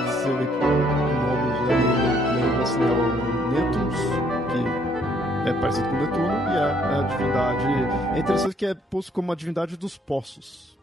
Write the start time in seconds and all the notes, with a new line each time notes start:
Already playing: F#3 D4 B4
0.05 D5 D6
0.24 C5 C6
0.52 B4 B5
0.60 D2 D3 F#3 B3 D4 F#4 A4 B4 A5
0.89 G4 G5
0.95 F#3 D4 F#4 B4 F#5
1.05 G4 G5
1.33 A4 A5
1.59 B4 B5
1.68 C2 C3 A3 E4 A4 E5 E6
1.97 G5 G6
2.05 F#5 F#6
2.24 E5 E6
2.41 C2 C3 A#3 E4 G4 C5 C6
2.60 A#4 A#5
2.79 B1 B2 B3 E4 G4 A#4 A#5
3.17 B3 E4 G4 B4 B5
3.55 B1 B2 B3 D#4 F#4
3.63 B2
3.70 B2
3.75 B2 G4
3.92 E1 E2 E3 B3 E4 G4 B4 G5
4.10 E1 E2 E3 B3 C5 G5
4.28 E1 E2 E3 B3 D5 G5
4.46 E1 E2 E3 B3 C5 G5
4.64 E1 E2 E3 B3 E4 B4 G5
4.83 E1 E2 E3 B3 G5
4.94 A4
5.01 G1 G2 E3 B3 E4 G4 G5
5.19 G1 G2 E3 B3 G5
5.38 G1 G2 E3 B3 G5
5.56 G1 G2 E3 B3 G5
5.74 G1 G2 E3 B3 A4 G5
5.92 G1 G2 E3 B3 B4 G5
6.10 G1 G2 G3 B3 D4 G4 D5 G5
6.28 G1 G2 G3 B3 E5 G5
6.46 G1 G2 G3 B3 F#5 G5
6.64 G1 G2 G3 B3 E5 G5
6.82 G1 G2 G3 B3 D4 D5 G5
7.00 G1 G2 G3 B3 G5
7.10 C5
7.19 B1 B2 G3 B3 D4 G4 B4 G5
7.36 B1 B2 G3 B3 G5
7.54 B1 B2 G3 B3 G5
7.72 B1 B2 G3 B3 G5
7.90 B1 B2 G3 B3 G5
8.08 B1 B2 G3 B3 G5
8.26 E1 E2 G3 B3 E4 G4 D5 G5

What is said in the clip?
Você vê que o nome já é meio lembra assim ao Netuns, que é parecido com Netuno e é né, a divindade. É interessante que é posto como a divindade dos poços.